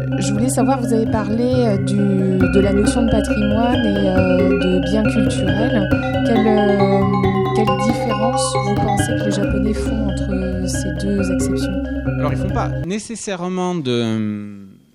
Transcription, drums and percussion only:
0.13 kendang slap
0.36 kendang high, kendang low
0.60 kendang high
0.72 kendang slap
0.83 kendang slap
1.06 kendang slap, kendang high, kendang low
1.30 kendang slap, kendang low
1.41 kendang slap
1.51 kendang low
1.64 kendang slap
1.75 kendang slap, kendang low
1.87 kendang slap
1.97 kendang slap
2.19 kendang slap, kendang high
2.40 kendang high, kendang low
2.62 kendang low
2.74 kendang slap
2.85 kendang high
2.97 kendang slap
3.18 kendang slap
3.51 kendang low
3.62 kendang slap
3.73 kendang low
3.85 kendang slap
3.96 kendang high
4.17 kendang low
4.40 kendang high, kendang low
4.51 kendang slap
4.72 kendang slap
4.94 kendang slap
5.26 kendang high, kendang low
5.37 kendang slap
5.48 kendang low
5.58 kendang slap
5.91 kendang high, kendang low
6.13 kendang low
6.25 kendang slap
6.36 kendang high
6.47 kendang slap
6.68 kendang slap
7.01 kendang low
7.13 kendang slap
7.24 kendang low
7.35 kendang slap
7.45 kendang high
7.67 kendang low
7.89 kendang high, kendang low
8.00 kendang slap
8.22 kendang slap
8.44 kendang slap
8.66 kendang slap
8.76 kendang high, kendang low
8.87 kendang slap
8.98 kendang low
9.09 kendang low
9.20 kendang high
9.32 kendang high
9.43 kendang high, kendang low
9.75 kendang slap
9.86 kendang high
9.97 kendang slap
10.19 kendang slap
10.52 kendang low
10.62 kendang slap
10.74 kendang low
10.85 kendang slap
10.96 kendang high
11.17 kendang low
11.40 kendang high, kendang low
11.51 kendang slap
11.74 kendang slap
11.95 kendang slap
12.28 kendang high, kendang low
12.39 kendang slap
12.49 kendang low
12.59 kendang slap

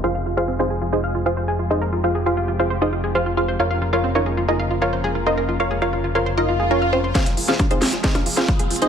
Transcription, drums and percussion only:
7.15 kick, snare, closed hi-hat
7.26 closed hi-hat
7.37 open hi-hat
7.48 snare, closed hi-hat
7.59 kick, closed hi-hat, percussion blips
7.71 closed hi-hat
7.82 snare, open hi-hat
7.93 closed hi-hat
8.04 kick, snare, closed hi-hat
8.15 closed hi-hat, percussion blips
8.26 open hi-hat
8.37 snare, closed hi-hat
8.48 kick, closed hi-hat
8.59 closed hi-hat
8.70 open hi-hat
8.76 closed hi-hat
8.82 closed hi-hat

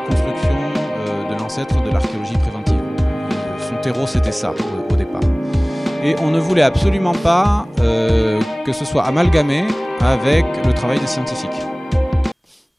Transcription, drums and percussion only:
0.11 kick, closed hi-hat
0.43 kick, closed hi-hat
0.75 snare, closed hi-hat
1.07 closed hi-hat
1.39 closed hi-hat
1.70 kick, closed hi-hat
1.91 kick
2.03 snare, closed hi-hat
2.35 kick, closed hi-hat
2.67 kick, closed hi-hat
2.98 kick, closed hi-hat
3.31 snare, closed hi-hat
3.62 closed hi-hat
3.94 closed hi-hat
4.14 kick
4.26 closed hi-hat
4.58 snare, closed hi-hat
4.90 kick, closed hi-hat
5.22 kick, closed hi-hat
5.53 kick, closed hi-hat
5.86 snare, closed hi-hat
6.17 closed hi-hat
6.50 closed hi-hat
6.81 kick, closed hi-hat
7.13 snare, closed hi-hat
7.45 kick, closed hi-hat
7.77 kick, closed hi-hat
8.09 kick, closed hi-hat
8.41 snare, closed hi-hat
8.73 closed hi-hat
9.05 closed hi-hat
9.25 kick
9.36 closed hi-hat
9.69 snare, closed hi-hat
10.00 kick, closed hi-hat
10.33 kick, closed hi-hat
10.64 kick, closed hi-hat
10.97 snare, closed hi-hat
11.28 closed hi-hat
11.60 closed hi-hat
11.91 kick, closed hi-hat
12.13 kick
12.24 snare, closed hi-hat

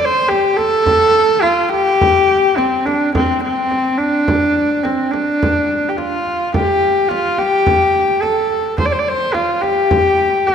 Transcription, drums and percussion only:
0.31 frame drum
0.59 frame drum
0.73 frame drum
0.86 frame drum
1.30 frame drum
1.44 frame drum
1.74 frame drum
2.01 frame drum
2.58 frame drum
2.87 frame drum
3.01 frame drum
3.15 frame drum
3.71 frame drum
4.00 frame drum
4.28 frame drum
4.85 frame drum
5.13 frame drum
5.28 frame drum
5.43 frame drum
5.84 frame drum
5.98 frame drum
6.26 frame drum
6.54 frame drum
7.11 frame drum
7.38 frame drum
7.53 frame drum
7.67 frame drum
8.10 frame drum
8.23 frame drum
8.50 frame drum
8.78 frame drum
9.34 frame drum
9.63 frame drum
9.77 frame drum
9.91 frame drum
10.35 frame drum
10.48 frame drum

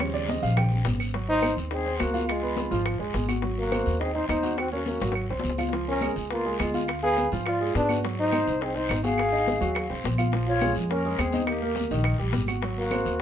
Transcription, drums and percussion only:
0.00 high bongo, high conga, long guiro, claves
0.15 high conga
0.29 high bongo, high conga, short guiro
0.43 high bongo, high conga, short guiro
0.57 high bongo, high conga, low conga, long guiro, claves
0.71 high bongo, high conga, low conga
0.85 high bongo, low bongo, high conga, short guiro
1.00 high bongo, short guiro, claves
1.14 high bongo, high conga, long guiro
1.29 high conga
1.42 high bongo, high conga, short guiro, claves
1.57 high conga, short guiro
1.71 high bongo, long guiro
1.86 high conga
2.00 high bongo, low bongo, high conga, short guiro, claves
2.14 high conga, short guiro
2.29 high bongo, high conga, long guiro, claves
2.43 high conga
2.57 high bongo, high conga, short guiro
2.71 high bongo, short guiro
2.86 high bongo, high conga, long guiro, claves
3.00 high bongo, high conga
3.14 high bongo, low bongo, high conga, short guiro
3.29 high bongo, high conga, short guiro, claves
3.42 high bongo, high conga, long guiro
3.58 high conga
3.72 high bongo, high conga, short guiro, claves
3.86 high conga, short guiro
4.00 high bongo, high conga, long guiro
4.15 high conga
4.29 high bongo, low bongo, high conga, short guiro, claves
4.43 high conga, short guiro
4.57 high bongo, high conga, long guiro, claves
4.72 high conga
4.86 high bongo, high conga, short guiro
5.00 high bongo, short guiro
5.12 high bongo, high conga, long guiro, claves
5.29 high bongo, high conga
5.39 low bongo, high conga
5.44 short guiro
5.49 low bongo
5.58 low bongo, high conga, short guiro, claves
5.69 low bongo, long guiro
5.73 high bongo, high conga
5.87 high conga
6.01 high bongo, high conga, short guiro, claves
6.16 high conga, short guiro
6.30 high bongo, high conga, long guiro
6.46 high conga
6.59 high bongo, low bongo, high conga, short guiro, claves
6.74 high conga, short guiro
6.88 high bongo, high conga, long guiro, claves
7.03 high conga
7.17 high bongo, high conga, short guiro
7.32 high bongo, short guiro
7.46 high bongo, high conga, long guiro, claves
7.61 high bongo, high conga
7.75 high bongo, low bongo, high conga, short guiro
7.89 high bongo, high conga, short guiro, claves
8.04 high bongo, high conga, long guiro
8.18 high conga
8.32 high bongo, high conga, short guiro, claves
8.47 high conga, short guiro
8.61 high bongo, high conga, long guiro
8.76 high conga
8.89 high bongo, low bongo, high conga, short guiro, claves
9.04 high conga, short guiro
9.18 high bongo, high conga, long guiro, claves
9.34 high conga
9.47 high bongo, high conga, short guiro
9.61 high bongo, short guiro
9.75 high bongo, high conga, long guiro, claves
9.90 high bongo, high conga
10.04 high bongo, low bongo, high conga, short guiro
10.18 high bongo, high conga, short guiro, claves
10.32 high bongo, high conga, long guiro
10.47 high conga
10.61 high bongo, high conga, short guiro, claves
10.75 high conga, short guiro
10.90 high bongo, high conga, long guiro
11.05 high conga
11.18 high bongo, low bongo, high conga, short guiro, claves
11.33 high conga, short guiro
11.47 high bongo, high conga, long guiro, claves
11.62 high conga
11.75 high bongo, high conga, short guiro
11.91 high bongo, short guiro
12.04 high bongo, high conga, long guiro, claves
12.19 high bongo, high conga
12.33 high bongo, low bongo, high conga, short guiro
12.47 high bongo, high conga, short guiro, claves
12.62 high bongo, high conga, long guiro
12.76 high conga
12.91 high bongo, high conga, short guiro, claves
13.05 high conga, short guiro

